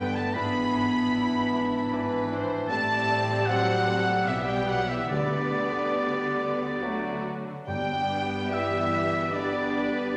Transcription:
0.00 0.25 G1 medium
0.00 0.26 G2 medium
0.00 0.34 D3 medium
0.00 0.17 G3 medium
0.00 0.37 B3 medium
0.00 0.36 B4 medium
0.00 0.15 G5 medium
0.00 0.17 G5 medium
0.13 0.35 A5 medium
0.17 0.36 A3 medium
0.17 0.36 A5 medium
0.33 1.03 G#1 medium
0.33 1.04 G#2 medium
0.33 0.43 D4 medium
0.33 2.68 D4 soft
0.33 0.42 E4 medium
0.33 2.31 B5 medium
0.37 1.91 E3 medium
0.37 2.30 B3 medium
0.37 1.13 G#4 medium
0.37 2.29 B5 medium
0.74 0.82 D4 soft
0.74 0.82 E4 medium
1.13 1.83 G#1 medium
1.13 1.83 G#2 medium
1.13 1.22 D4 soft
1.13 1.22 E4 medium
1.13 1.92 E4 medium
1.53 1.61 D4 soft
1.53 1.61 E4 soft
1.92 2.61 G#1 medium
1.92 2.61 G#2 medium
1.92 2.72 E3 medium
1.92 2.00 D4 medium
1.92 2.00 E4 medium
1.92 2.32 B4 medium
2.30 2.39 D4 medium
2.30 2.38 E4 medium
2.30 2.71 C5 medium
2.68 4.24 A1 medium
2.68 4.23 A2 medium
2.68 4.28 G3 medium
2.68 3.43 A3 medium
2.68 4.23 C4 medium
2.68 4.24 C4 medium
2.68 4.23 G4 medium
2.68 3.47 A5 medium
2.68 3.44 A5 loud
2.68 3.50 A5 medium
2.73 3.48 D5 medium
3.46 4.28 F#3 medium
3.46 3.89 C5 medium
3.46 4.29 F#5 medium
3.46 4.28 F#5 loud
3.46 4.30 F#5 medium
3.87 4.28 A4 medium
4.26 5.10 B1 medium
4.26 5.11 B2 medium
4.26 4.47 E3 medium
4.26 4.81 G3 medium
4.26 5.08 B3 medium
4.26 4.81 B3 medium
4.26 5.08 G4 medium
4.26 5.11 G4 medium
4.26 4.49 E5 medium
4.26 4.48 E5 medium
4.26 4.52 E5 medium
4.47 4.68 G3 medium
4.47 4.70 G5 medium
4.47 4.69 G5 medium
4.47 4.72 G5 medium
4.68 4.89 F#3 medium
4.68 4.90 F#5 medium
4.68 4.92 F#5 medium
4.88 5.11 E3 medium
4.88 5.10 E5 medium
4.88 5.09 E5 medium
4.88 5.11 E5 medium
5.09 6.80 D2 medium
5.09 6.37 D3 medium
5.09 7.26 D3 medium
5.09 6.81 D3 medium
5.09 6.85 G3 medium
5.09 6.80 B3 medium
5.09 6.84 B3 medium
5.09 6.80 G4 medium
5.09 7.22 B4 medium
5.09 7.21 D5 medium
5.09 7.22 D5 medium
6.82 7.45 D2 medium
6.82 7.46 D3 soft
6.82 7.35 F#3 medium
6.82 7.34 A3 soft
6.82 7.47 A3 medium
6.82 7.47 F#4 medium
7.66 10.14 G1 medium
7.66 8.88 G2 medium
7.66 10.14 G2 soft
7.66 8.47 G3 medium
7.66 9.28 G3 medium
7.66 9.28 B3 medium
7.66 9.29 B3 medium
7.66 8.47 D4 medium
7.66 8.47 G5 medium
7.66 8.55 G5 medium
7.66 8.48 G5 medium
8.49 9.31 E3 medium
8.49 9.28 G4 medium
8.49 10.15 G4 medium
8.49 9.33 E5 medium
8.53 9.35 E5 medium
8.53 9.32 E5 medium
9.31 10.16 D3 medium
9.31 10.16 G3 medium
9.31 10.16 B3 medium
9.31 10.16 D4 medium
9.31 9.74 B4 medium
9.31 10.16 D5 medium
9.36 10.16 D5 medium
9.76 10.16 B4 medium

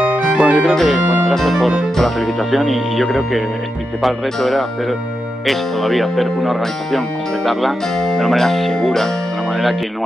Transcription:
0.00 0.19 C3 medium
0.00 0.24 C3 medium
0.00 0.76 C4 medium
0.00 0.81 G4 medium
0.00 0.77 C5 medium
0.00 0.21 D#5 loud
0.00 0.22 C6 medium
0.21 0.82 D#3 medium
0.21 0.77 D#3 medium
0.21 0.36 G5 loud
0.21 1.66 C6 medium
0.37 0.52 A5 medium
0.51 0.66 G5 loud
0.68 0.74 D#5 loud
0.77 1.35 F3 medium
0.77 1.38 F3 medium
0.77 1.36 C4 medium
0.77 1.40 F4 medium
0.77 1.37 A#4 medium
0.77 1.38 F5 loud
0.77 frame drum medium
1.37 1.97 F3 medium
1.37 1.94 F3 medium
1.37 1.95 C4 medium
1.37 1.77 D#4 medium
1.37 1.96 A4 medium
1.37 1.54 C5 medium
1.37 frame drum medium
1.54 1.60 D5 medium
1.68 1.81 C5 medium
1.68 frame drum soft
1.82 1.88 A4 medium
1.94 4.09 A#2 medium
1.94 4.10 A#2 medium
1.94 4.28 D4 soft
1.94 4.00 D4 medium
1.94 4.29 A#4 soft
1.94 4.00 A#4 medium
1.94 3.70 A#5 medium
1.94 frame drum medium
3.15 frame drum soft
3.74 4.29 D5 medium
3.74 frame drum medium
4.05 frame drum soft
4.32 5.51 A#2 medium
4.32 5.47 A#2 soft
4.32 5.46 D4 soft
4.32 5.52 D4 medium
4.32 5.47 A#4 medium
4.32 5.46 A#4 soft
4.32 5.46 A#4 medium
5.49 6.69 F3 medium
5.49 6.65 F3 soft
5.49 6.64 C4 soft
5.49 6.67 C4 medium
5.49 6.68 A4 soft
5.49 6.64 A4 soft
5.49 6.65 C5 medium
6.65 7.25 D#3 medium
6.65 7.22 D#3 soft
6.65 7.79 D#4 soft
6.65 7.81 D#4 medium
6.65 7.83 A#4 medium
6.65 7.80 A#4 soft
6.65 7.53 G5 medium
7.25 7.84 G3 medium
7.25 7.80 G3 soft
7.81 8.99 F3 medium
7.81 8.96 F3 medium
7.81 8.38 C4 soft
7.81 8.41 C4 medium
7.81 8.39 F4 soft
7.81 8.40 A4 soft
7.81 8.41 A4 medium
7.81 8.40 F5 loud
8.39 8.96 C4 soft
8.39 8.96 F4 soft
8.39 8.98 A4 medium
8.39 8.99 A4 medium
8.39 8.98 F5 medium
8.43 8.99 C4 medium
8.96 9.83 F3 medium
8.96 9.83 A#3 soft
8.96 9.83 F4 soft
8.96 9.83 A#4 soft
8.96 9.83 D5 medium
9.01 9.83 A#3 medium
9.01 9.83 A#4 medium

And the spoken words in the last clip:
Bueno, yo creo que, bueno, gracias por, por la felicitación y, yo creo que el principal reto era hacer, es todavía hacer una organización, completarla de una manera segura, de una manera que no